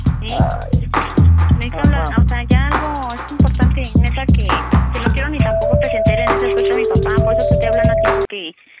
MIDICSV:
0, 0, Header, 1, 4, 480
1, 0, Start_track
1, 0, Tempo, 444444
1, 67, Time_signature, 4, 2, 24, 8
1, 8912, End_track
2, 0, Start_track
2, 0, Title_t, "Vibraphone"
2, 0, Program_c, 0, 11
2, 5829, Note_on_c, 0, 76, 80
2, 6027, Note_off_c, 0, 76, 0
2, 6065, Note_on_c, 0, 74, 84
2, 6264, Note_off_c, 0, 74, 0
2, 6313, Note_on_c, 0, 76, 81
2, 6761, Note_off_c, 0, 76, 0
2, 6789, Note_on_c, 0, 67, 87
2, 6987, Note_off_c, 0, 67, 0
2, 7030, Note_on_c, 0, 67, 84
2, 7227, Note_off_c, 0, 67, 0
2, 7269, Note_on_c, 0, 69, 86
2, 7466, Note_off_c, 0, 69, 0
2, 7505, Note_on_c, 0, 67, 84
2, 7704, Note_off_c, 0, 67, 0
2, 7747, Note_on_c, 0, 76, 86
2, 7946, Note_off_c, 0, 76, 0
2, 7987, Note_on_c, 0, 74, 85
2, 8186, Note_off_c, 0, 74, 0
2, 8233, Note_on_c, 0, 76, 89
2, 8681, Note_off_c, 0, 76, 0
2, 8707, Note_on_c, 0, 67, 93
2, 8905, Note_off_c, 0, 67, 0
2, 8912, End_track
3, 0, Start_track
3, 0, Title_t, "808-style bass"
3, 0, Program_c, 1, 38
3, 67, Note_on_c, 1, 28, 111
3, 413, Note_off_c, 1, 28, 0
3, 427, Note_on_c, 1, 28, 105
3, 773, Note_off_c, 1, 28, 0
3, 787, Note_on_c, 1, 28, 108
3, 1248, Note_off_c, 1, 28, 0
3, 1268, Note_on_c, 1, 40, 104
3, 1613, Note_off_c, 1, 40, 0
3, 1627, Note_on_c, 1, 28, 103
3, 1973, Note_off_c, 1, 28, 0
3, 1987, Note_on_c, 1, 35, 112
3, 2333, Note_off_c, 1, 35, 0
3, 2348, Note_on_c, 1, 35, 102
3, 2693, Note_off_c, 1, 35, 0
3, 2707, Note_on_c, 1, 35, 104
3, 3629, Note_off_c, 1, 35, 0
3, 3667, Note_on_c, 1, 35, 105
3, 3898, Note_off_c, 1, 35, 0
3, 3907, Note_on_c, 1, 35, 106
3, 4147, Note_on_c, 1, 33, 98
3, 4164, Note_off_c, 1, 35, 0
3, 4261, Note_off_c, 1, 33, 0
3, 4268, Note_on_c, 1, 35, 104
3, 4613, Note_off_c, 1, 35, 0
3, 4627, Note_on_c, 1, 35, 104
3, 5088, Note_off_c, 1, 35, 0
3, 5107, Note_on_c, 1, 35, 105
3, 5453, Note_off_c, 1, 35, 0
3, 5466, Note_on_c, 1, 35, 100
3, 5812, Note_off_c, 1, 35, 0
3, 5827, Note_on_c, 1, 28, 117
3, 6173, Note_off_c, 1, 28, 0
3, 6187, Note_on_c, 1, 26, 106
3, 6533, Note_off_c, 1, 26, 0
3, 6546, Note_on_c, 1, 28, 108
3, 7468, Note_off_c, 1, 28, 0
3, 7507, Note_on_c, 1, 28, 103
3, 7738, Note_off_c, 1, 28, 0
3, 7747, Note_on_c, 1, 28, 113
3, 8093, Note_off_c, 1, 28, 0
3, 8108, Note_on_c, 1, 28, 105
3, 8453, Note_off_c, 1, 28, 0
3, 8469, Note_on_c, 1, 28, 110
3, 8912, Note_off_c, 1, 28, 0
3, 8912, End_track
4, 0, Start_track
4, 0, Title_t, "Drums"
4, 67, Note_on_c, 9, 42, 79
4, 175, Note_off_c, 9, 42, 0
4, 307, Note_on_c, 9, 46, 69
4, 415, Note_off_c, 9, 46, 0
4, 547, Note_on_c, 9, 42, 48
4, 655, Note_off_c, 9, 42, 0
4, 666, Note_on_c, 9, 42, 75
4, 774, Note_off_c, 9, 42, 0
4, 786, Note_on_c, 9, 42, 76
4, 894, Note_off_c, 9, 42, 0
4, 1026, Note_on_c, 9, 39, 115
4, 1026, Note_on_c, 9, 42, 59
4, 1107, Note_off_c, 9, 42, 0
4, 1107, Note_on_c, 9, 42, 60
4, 1134, Note_off_c, 9, 39, 0
4, 1187, Note_off_c, 9, 42, 0
4, 1187, Note_on_c, 9, 42, 61
4, 1266, Note_off_c, 9, 42, 0
4, 1266, Note_on_c, 9, 42, 83
4, 1374, Note_off_c, 9, 42, 0
4, 1509, Note_on_c, 9, 42, 71
4, 1617, Note_off_c, 9, 42, 0
4, 1747, Note_on_c, 9, 42, 74
4, 1855, Note_off_c, 9, 42, 0
4, 1988, Note_on_c, 9, 42, 78
4, 2096, Note_off_c, 9, 42, 0
4, 2228, Note_on_c, 9, 42, 66
4, 2336, Note_off_c, 9, 42, 0
4, 2468, Note_on_c, 9, 42, 84
4, 2576, Note_off_c, 9, 42, 0
4, 2707, Note_on_c, 9, 42, 81
4, 2815, Note_off_c, 9, 42, 0
4, 2947, Note_on_c, 9, 39, 118
4, 2947, Note_on_c, 9, 42, 45
4, 3055, Note_off_c, 9, 39, 0
4, 3055, Note_off_c, 9, 42, 0
4, 3068, Note_on_c, 9, 42, 75
4, 3176, Note_off_c, 9, 42, 0
4, 3188, Note_on_c, 9, 42, 48
4, 3267, Note_off_c, 9, 42, 0
4, 3267, Note_on_c, 9, 42, 62
4, 3347, Note_off_c, 9, 42, 0
4, 3347, Note_on_c, 9, 42, 82
4, 3427, Note_off_c, 9, 42, 0
4, 3427, Note_on_c, 9, 42, 44
4, 3535, Note_off_c, 9, 42, 0
4, 3547, Note_on_c, 9, 42, 69
4, 3655, Note_off_c, 9, 42, 0
4, 3667, Note_on_c, 9, 42, 79
4, 3748, Note_off_c, 9, 42, 0
4, 3748, Note_on_c, 9, 42, 61
4, 3828, Note_off_c, 9, 42, 0
4, 3828, Note_on_c, 9, 42, 47
4, 3908, Note_off_c, 9, 42, 0
4, 3908, Note_on_c, 9, 42, 82
4, 4016, Note_off_c, 9, 42, 0
4, 4148, Note_on_c, 9, 46, 70
4, 4256, Note_off_c, 9, 46, 0
4, 4388, Note_on_c, 9, 42, 79
4, 4496, Note_off_c, 9, 42, 0
4, 4628, Note_on_c, 9, 42, 64
4, 4688, Note_off_c, 9, 42, 0
4, 4688, Note_on_c, 9, 42, 65
4, 4749, Note_off_c, 9, 42, 0
4, 4749, Note_on_c, 9, 42, 66
4, 4808, Note_off_c, 9, 42, 0
4, 4808, Note_on_c, 9, 42, 63
4, 4868, Note_off_c, 9, 42, 0
4, 4868, Note_on_c, 9, 39, 114
4, 4868, Note_on_c, 9, 42, 69
4, 4976, Note_off_c, 9, 39, 0
4, 4976, Note_off_c, 9, 42, 0
4, 5106, Note_on_c, 9, 42, 81
4, 5107, Note_on_c, 9, 39, 69
4, 5214, Note_off_c, 9, 42, 0
4, 5215, Note_off_c, 9, 39, 0
4, 5347, Note_on_c, 9, 42, 59
4, 5427, Note_off_c, 9, 42, 0
4, 5427, Note_on_c, 9, 42, 58
4, 5467, Note_on_c, 9, 37, 100
4, 5507, Note_off_c, 9, 42, 0
4, 5507, Note_on_c, 9, 42, 57
4, 5575, Note_off_c, 9, 37, 0
4, 5585, Note_off_c, 9, 42, 0
4, 5585, Note_on_c, 9, 42, 75
4, 5693, Note_off_c, 9, 42, 0
4, 5826, Note_on_c, 9, 42, 81
4, 5934, Note_off_c, 9, 42, 0
4, 6066, Note_on_c, 9, 42, 66
4, 6174, Note_off_c, 9, 42, 0
4, 6307, Note_on_c, 9, 42, 86
4, 6415, Note_off_c, 9, 42, 0
4, 6546, Note_on_c, 9, 42, 85
4, 6654, Note_off_c, 9, 42, 0
4, 6787, Note_on_c, 9, 39, 117
4, 6787, Note_on_c, 9, 42, 46
4, 6895, Note_off_c, 9, 39, 0
4, 6895, Note_off_c, 9, 42, 0
4, 6907, Note_on_c, 9, 42, 77
4, 7015, Note_off_c, 9, 42, 0
4, 7027, Note_on_c, 9, 42, 49
4, 7107, Note_off_c, 9, 42, 0
4, 7107, Note_on_c, 9, 42, 66
4, 7188, Note_off_c, 9, 42, 0
4, 7188, Note_on_c, 9, 42, 85
4, 7268, Note_off_c, 9, 42, 0
4, 7268, Note_on_c, 9, 42, 43
4, 7376, Note_off_c, 9, 42, 0
4, 7387, Note_on_c, 9, 42, 72
4, 7495, Note_off_c, 9, 42, 0
4, 7507, Note_on_c, 9, 42, 79
4, 7587, Note_off_c, 9, 42, 0
4, 7587, Note_on_c, 9, 42, 61
4, 7667, Note_off_c, 9, 42, 0
4, 7667, Note_on_c, 9, 42, 47
4, 7748, Note_off_c, 9, 42, 0
4, 7748, Note_on_c, 9, 42, 80
4, 7856, Note_off_c, 9, 42, 0
4, 7987, Note_on_c, 9, 46, 73
4, 8095, Note_off_c, 9, 46, 0
4, 8228, Note_on_c, 9, 42, 48
4, 8336, Note_off_c, 9, 42, 0
4, 8347, Note_on_c, 9, 42, 77
4, 8455, Note_off_c, 9, 42, 0
4, 8467, Note_on_c, 9, 42, 80
4, 8575, Note_off_c, 9, 42, 0
4, 8707, Note_on_c, 9, 39, 123
4, 8707, Note_on_c, 9, 42, 61
4, 8787, Note_off_c, 9, 42, 0
4, 8787, Note_on_c, 9, 42, 61
4, 8815, Note_off_c, 9, 39, 0
4, 8868, Note_off_c, 9, 42, 0
4, 8868, Note_on_c, 9, 42, 64
4, 8912, Note_off_c, 9, 42, 0
4, 8912, End_track
0, 0, End_of_file